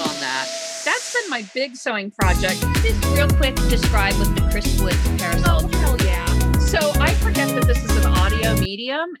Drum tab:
CC |----------------|x---------------|----------------|----------------|
HH |----------------|xxoxxxoxxxoxxxox|xxoxxxoxxxoxxxox|xxoxxxoxxxoxxxox|
SH |----------------|xxxxxxxxxxxxxxxx|xxxxxxxxxxxxxxxx|xxxxxxxxxxxxxxxx|
CP |----------------|----x-------x---|----x-------x---|----x-------x---|
SD |o---------------|----o-------o---|----o-------o---|----o-------o---|
BD |o---------------|o---o---o---o---|o---o---o---o---|o---o---o---o---|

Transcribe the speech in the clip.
on that that's been my big sewing project. Just real quick, describe what the Chris Woods parasol. Oh hell yeah! So I forget that this is an audio medium,